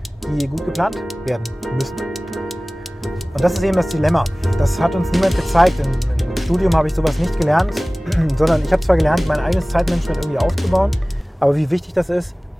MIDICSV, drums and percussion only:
0, 0, Header, 1, 2, 480
1, 0, Start_track
1, 0, Key_signature, -4, "minor"
1, 0, Tempo, 350877
1, 1512, Time_signature, 4, 2, 24, 8
1, 15338, End_track
2, 0, Start_track
2, 0, Title_t, "Drums"
2, 70, Note_on_c, 9, 42, 93
2, 207, Note_off_c, 9, 42, 0
2, 309, Note_on_c, 9, 42, 65
2, 446, Note_off_c, 9, 42, 0
2, 551, Note_on_c, 9, 42, 85
2, 688, Note_off_c, 9, 42, 0
2, 790, Note_on_c, 9, 42, 65
2, 927, Note_off_c, 9, 42, 0
2, 1030, Note_on_c, 9, 42, 89
2, 1167, Note_off_c, 9, 42, 0
2, 1270, Note_on_c, 9, 42, 68
2, 1407, Note_off_c, 9, 42, 0
2, 1509, Note_on_c, 9, 42, 89
2, 1646, Note_off_c, 9, 42, 0
2, 1751, Note_on_c, 9, 42, 61
2, 1888, Note_off_c, 9, 42, 0
2, 1990, Note_on_c, 9, 42, 92
2, 2127, Note_off_c, 9, 42, 0
2, 2231, Note_on_c, 9, 42, 65
2, 2368, Note_off_c, 9, 42, 0
2, 2470, Note_on_c, 9, 42, 86
2, 2607, Note_off_c, 9, 42, 0
2, 2712, Note_on_c, 9, 42, 63
2, 2849, Note_off_c, 9, 42, 0
2, 2952, Note_on_c, 9, 42, 87
2, 3088, Note_off_c, 9, 42, 0
2, 3192, Note_on_c, 9, 42, 66
2, 3328, Note_off_c, 9, 42, 0
2, 3433, Note_on_c, 9, 42, 86
2, 3570, Note_off_c, 9, 42, 0
2, 3672, Note_on_c, 9, 42, 63
2, 3809, Note_off_c, 9, 42, 0
2, 3911, Note_on_c, 9, 42, 93
2, 4048, Note_off_c, 9, 42, 0
2, 4152, Note_on_c, 9, 42, 64
2, 4289, Note_off_c, 9, 42, 0
2, 4390, Note_on_c, 9, 42, 83
2, 4527, Note_off_c, 9, 42, 0
2, 4630, Note_on_c, 9, 42, 63
2, 4767, Note_off_c, 9, 42, 0
2, 4870, Note_on_c, 9, 42, 87
2, 5006, Note_off_c, 9, 42, 0
2, 5109, Note_on_c, 9, 42, 65
2, 5246, Note_off_c, 9, 42, 0
2, 5348, Note_on_c, 9, 42, 88
2, 5485, Note_off_c, 9, 42, 0
2, 5589, Note_on_c, 9, 42, 61
2, 5725, Note_off_c, 9, 42, 0
2, 5829, Note_on_c, 9, 42, 94
2, 5966, Note_off_c, 9, 42, 0
2, 6069, Note_on_c, 9, 42, 64
2, 6196, Note_off_c, 9, 42, 0
2, 6196, Note_on_c, 9, 42, 36
2, 6333, Note_off_c, 9, 42, 0
2, 7030, Note_on_c, 9, 38, 62
2, 7157, Note_off_c, 9, 38, 0
2, 7157, Note_on_c, 9, 38, 73
2, 7270, Note_on_c, 9, 42, 93
2, 7270, Note_on_c, 9, 49, 99
2, 7271, Note_on_c, 9, 36, 115
2, 7293, Note_off_c, 9, 38, 0
2, 7397, Note_on_c, 9, 37, 35
2, 7407, Note_off_c, 9, 42, 0
2, 7407, Note_off_c, 9, 49, 0
2, 7408, Note_off_c, 9, 36, 0
2, 7510, Note_on_c, 9, 42, 68
2, 7534, Note_off_c, 9, 37, 0
2, 7647, Note_off_c, 9, 42, 0
2, 7750, Note_on_c, 9, 38, 121
2, 7750, Note_on_c, 9, 42, 98
2, 7887, Note_off_c, 9, 38, 0
2, 7887, Note_off_c, 9, 42, 0
2, 7991, Note_on_c, 9, 42, 70
2, 8119, Note_off_c, 9, 42, 0
2, 8119, Note_on_c, 9, 42, 40
2, 8232, Note_off_c, 9, 42, 0
2, 8232, Note_on_c, 9, 42, 95
2, 8369, Note_off_c, 9, 42, 0
2, 8471, Note_on_c, 9, 42, 68
2, 8472, Note_on_c, 9, 36, 104
2, 8607, Note_off_c, 9, 42, 0
2, 8608, Note_off_c, 9, 36, 0
2, 8711, Note_on_c, 9, 38, 119
2, 8711, Note_on_c, 9, 42, 93
2, 8837, Note_off_c, 9, 42, 0
2, 8837, Note_on_c, 9, 42, 40
2, 8838, Note_on_c, 9, 36, 59
2, 8847, Note_off_c, 9, 38, 0
2, 8950, Note_off_c, 9, 42, 0
2, 8950, Note_on_c, 9, 42, 68
2, 8975, Note_off_c, 9, 36, 0
2, 9087, Note_off_c, 9, 42, 0
2, 9190, Note_on_c, 9, 42, 92
2, 9192, Note_on_c, 9, 36, 123
2, 9316, Note_on_c, 9, 37, 36
2, 9327, Note_off_c, 9, 42, 0
2, 9329, Note_off_c, 9, 36, 0
2, 9430, Note_on_c, 9, 42, 65
2, 9453, Note_off_c, 9, 37, 0
2, 9567, Note_off_c, 9, 42, 0
2, 9669, Note_on_c, 9, 38, 127
2, 9669, Note_on_c, 9, 42, 97
2, 9797, Note_off_c, 9, 38, 0
2, 9797, Note_on_c, 9, 38, 38
2, 9806, Note_off_c, 9, 42, 0
2, 9907, Note_on_c, 9, 42, 68
2, 9933, Note_off_c, 9, 38, 0
2, 10036, Note_off_c, 9, 42, 0
2, 10036, Note_on_c, 9, 42, 37
2, 10149, Note_off_c, 9, 42, 0
2, 10149, Note_on_c, 9, 42, 89
2, 10286, Note_off_c, 9, 42, 0
2, 10390, Note_on_c, 9, 42, 63
2, 10392, Note_on_c, 9, 36, 110
2, 10517, Note_on_c, 9, 37, 49
2, 10527, Note_off_c, 9, 42, 0
2, 10528, Note_off_c, 9, 36, 0
2, 10630, Note_on_c, 9, 38, 125
2, 10630, Note_on_c, 9, 42, 93
2, 10653, Note_off_c, 9, 37, 0
2, 10757, Note_off_c, 9, 42, 0
2, 10757, Note_on_c, 9, 42, 37
2, 10759, Note_on_c, 9, 36, 62
2, 10767, Note_off_c, 9, 38, 0
2, 10871, Note_off_c, 9, 42, 0
2, 10871, Note_on_c, 9, 42, 68
2, 10895, Note_off_c, 9, 36, 0
2, 11008, Note_off_c, 9, 42, 0
2, 11110, Note_on_c, 9, 42, 91
2, 11112, Note_on_c, 9, 36, 125
2, 11235, Note_on_c, 9, 37, 36
2, 11247, Note_off_c, 9, 42, 0
2, 11249, Note_off_c, 9, 36, 0
2, 11349, Note_on_c, 9, 42, 63
2, 11372, Note_off_c, 9, 37, 0
2, 11485, Note_off_c, 9, 42, 0
2, 11590, Note_on_c, 9, 38, 127
2, 11590, Note_on_c, 9, 42, 90
2, 11727, Note_off_c, 9, 38, 0
2, 11727, Note_off_c, 9, 42, 0
2, 11829, Note_on_c, 9, 42, 65
2, 11957, Note_off_c, 9, 42, 0
2, 11957, Note_on_c, 9, 42, 36
2, 12070, Note_off_c, 9, 42, 0
2, 12070, Note_on_c, 9, 42, 91
2, 12207, Note_off_c, 9, 42, 0
2, 12311, Note_on_c, 9, 42, 64
2, 12312, Note_on_c, 9, 36, 119
2, 12448, Note_off_c, 9, 42, 0
2, 12449, Note_off_c, 9, 36, 0
2, 12551, Note_on_c, 9, 38, 120
2, 12551, Note_on_c, 9, 42, 90
2, 12677, Note_off_c, 9, 42, 0
2, 12677, Note_on_c, 9, 42, 37
2, 12678, Note_on_c, 9, 36, 64
2, 12688, Note_off_c, 9, 38, 0
2, 12791, Note_off_c, 9, 42, 0
2, 12791, Note_on_c, 9, 42, 68
2, 12815, Note_off_c, 9, 36, 0
2, 12927, Note_off_c, 9, 42, 0
2, 13031, Note_on_c, 9, 42, 87
2, 13032, Note_on_c, 9, 36, 125
2, 13156, Note_on_c, 9, 37, 33
2, 13167, Note_off_c, 9, 42, 0
2, 13169, Note_off_c, 9, 36, 0
2, 13270, Note_on_c, 9, 42, 60
2, 13293, Note_off_c, 9, 37, 0
2, 13398, Note_off_c, 9, 42, 0
2, 13398, Note_on_c, 9, 42, 35
2, 13511, Note_off_c, 9, 42, 0
2, 13511, Note_on_c, 9, 38, 127
2, 13511, Note_on_c, 9, 42, 86
2, 13637, Note_off_c, 9, 38, 0
2, 13637, Note_on_c, 9, 38, 37
2, 13648, Note_off_c, 9, 42, 0
2, 13750, Note_on_c, 9, 42, 62
2, 13774, Note_off_c, 9, 38, 0
2, 13878, Note_off_c, 9, 42, 0
2, 13878, Note_on_c, 9, 42, 36
2, 13990, Note_off_c, 9, 42, 0
2, 13990, Note_on_c, 9, 42, 88
2, 14127, Note_off_c, 9, 42, 0
2, 14231, Note_on_c, 9, 36, 107
2, 14231, Note_on_c, 9, 42, 64
2, 14358, Note_off_c, 9, 42, 0
2, 14358, Note_on_c, 9, 37, 45
2, 14358, Note_on_c, 9, 42, 34
2, 14368, Note_off_c, 9, 36, 0
2, 14472, Note_off_c, 9, 42, 0
2, 14472, Note_on_c, 9, 38, 120
2, 14472, Note_on_c, 9, 42, 85
2, 14494, Note_off_c, 9, 37, 0
2, 14598, Note_on_c, 9, 36, 62
2, 14599, Note_off_c, 9, 42, 0
2, 14599, Note_on_c, 9, 42, 35
2, 14608, Note_off_c, 9, 38, 0
2, 14711, Note_off_c, 9, 42, 0
2, 14711, Note_on_c, 9, 42, 60
2, 14735, Note_off_c, 9, 36, 0
2, 14848, Note_off_c, 9, 42, 0
2, 14951, Note_on_c, 9, 42, 90
2, 14952, Note_on_c, 9, 36, 115
2, 15079, Note_on_c, 9, 37, 33
2, 15088, Note_off_c, 9, 36, 0
2, 15088, Note_off_c, 9, 42, 0
2, 15191, Note_on_c, 9, 42, 60
2, 15215, Note_off_c, 9, 37, 0
2, 15328, Note_off_c, 9, 42, 0
2, 15338, End_track
0, 0, End_of_file